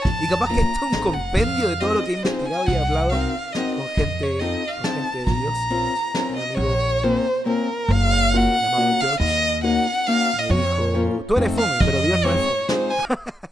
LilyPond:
<<
  \new Staff \with { instrumentName = "Violin" } { \time 3/4 \key bes \minor \tempo 4 = 138 a''4 bes''4. ges''8 | f''4 ees''4 c''8 aes''8 | ges''4 f''4 ees''8 ees''8~ | \tuplet 3/2 { ees''4 des''8 ees''4 f''8 } a''4 |
bes''2~ bes''8 ees''8 | des''4 c''4 bes'4 | f''4 ges''4. f''8 | ees''4 ges''4 f''8. ees''16 |
des''4 r4. f''8 | ees''4 des''4 c''8 aes''8 | }
  \new Staff \with { instrumentName = "Steel-string acoustic guitar" } { \time 3/4 \key bes \minor r4 <bes des' f' bes'>8 r8 <c' ees' f' a'>8 r8 | r4 <c' ees' f' aes'>8 r8 <c' ees' f' aes'>8 r8 | r4 <c' ees' ges' bes'>8 r8 <c' ees' ges' bes'>8 r8 | r4 <c' ees' f' a'>8 r8 <c' ees' f' a'>8 r8 |
r4 <c' des' f' bes'>8 r8 <c' des' f' bes'>8 r8 | r4 <bes c' des' f' bes'>8 r8 <bes c' des' f' bes'>8 r8 | r4 <bes des' f' ges' bes'>8 r8 <bes des' f' ges' bes'>8 r8 | r4 <bes des' ees' ges' bes'>8 r8 <bes des' ees' ges' bes'>8 r8 |
r4 <f bes des' f' bes'>8 r8 <a c' ees' f' a'>8 r8 | r4 <aes c' ees' f' aes'>8 r8 <aes c' ees' f' aes'>8 r8 | }
  \new Staff \with { instrumentName = "Upright bass" } { \clef bass \time 3/4 \key bes \minor f,2 a,,8 f,,8 | f,2 r4 | c,2 r4 | f,2 r4 |
bes,,2 r4 | bes,,2 r4 | ges,,2 r4 | ees,2 r4 |
f,2 f,4 | f,2 r4 | }
  \new DrumStaff \with { instrumentName = "Drums" } \drummode { \time 3/4 <bd cymr>4 cymr4 <cymr sn>4 | <bd cymr>4 cymr4 <cymr sn>4 | <bd cymr>4 cymr4 <cymr sn>4 | <bd cymr>4 cymr4 <cymr sn>4 |
<bd cymr>4 cymr4 <cymr sn>4 | r4 r4 r4 | r4 r4 r4 | r4 r4 r4 |
r4 r4 r4 | <bd cymr>4 cymr4 <cymr sn>4 | }
>>